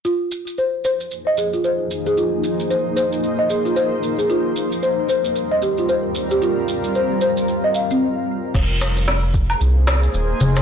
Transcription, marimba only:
X:1
M:4/4
L:1/16
Q:"Swing 16ths" 1/4=113
K:Fm
V:1 name="Marimba"
F z3 c z c z2 e A F c z2 A | F z3 c z c z2 e A F c z2 A | F z3 c z c z2 e G F c z2 G | F z3 c z c z2 e f C z4 |
z16 |]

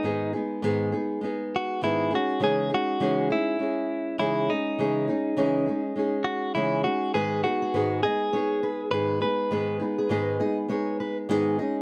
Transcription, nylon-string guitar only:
X:1
M:4/4
L:1/8
Q:"Swing 16ths" 1/4=101
K:G#m
V:1 name="Nylon-string guitar"
[G,,D,G,B,DG] [G,B,DG] [G,,D,G,B,DG] [G,B,DG] [G,B,DG]2 [G,,D,G,B,DG] [G,CDG] | [C,E,G,CDG] [G,CDG] [C,E,G,CDG] [G,CDG] [G,CG]2 [C,E,G,CDG] [G,CDG] | [C,E,G,CDG] [G,CDG] [C,E,G,CDG] [G,CDG] [G,CDG]2 [C,E,G,CDG] [G,CDG] | [G,,D,G,B,DG] [G,B,DG] [G,,D,G,B,DG] [G,B,DG] [G,B,DG]2 [G,,D,G,B,DG] [G,B,DG] |
[G,,D,G,B,DG] [G,B,DG] [G,,D,G,B,DG] [G,B,DG] [G,B,DG]2 [G,,D,G,B,DG] [G,CDG] |]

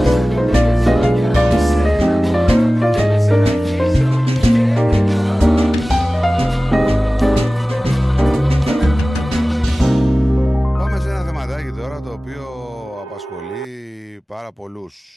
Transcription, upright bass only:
X:1
M:4/4
L:1/8
Q:"Swing" 1/4=123
K:Cm
V:1 name="Upright bass" clef=bass
=B,,,2 _B,,,2 =B,,,2 D,,2 | F,,2 B,,2 A,,2 F,,2 | C,2 B,,2 G,,2 E,,2 | F,,2 F,,,2 A,,,2 B,,,2 |
C,,2 _D,, z =D,,2 E,,2 | C,,8- | C,,8 |]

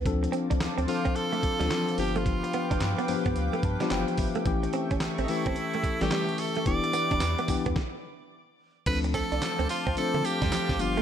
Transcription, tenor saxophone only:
X:1
M:4/4
L:1/16
Q:"Swing 16ths" 1/4=109
K:Ddor
V:1 name="Tenor saxophone"
z6 F2 A6 G F- | F4- F z8 z3 | z4 z3/2 _E/2 =E4- E G3 A2 | d8 z8 |
B2 A4 F2 A2 G4 F2 |]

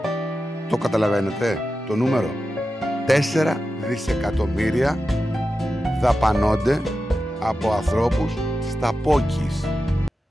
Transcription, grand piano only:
X:1
M:4/4
L:1/8
Q:1/4=119
K:Am
V:1 name="Grand piano"
d4 e2 e2 | ^B2 ^c ^e4 c | c4 e g2 ^f- | ^f d2 B B3 d |
c4 e2 e2 |]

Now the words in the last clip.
Το καταλαβαίνετε το νούμερο. 4 δισεκατομμύρια δαπανώνται από ανθρώπους στα πόκις.